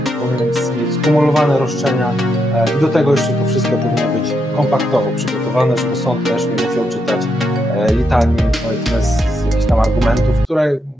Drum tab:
HH |----------------|----------------|----------------|x-x-x-x-x-x-x-x-|
CP |----------------|----------------|----------------|----x-x---------|
SD |----------------|----------------|----------------|----o-o---------|
BD |----------------|----------------|----------------|o--o----o--o----|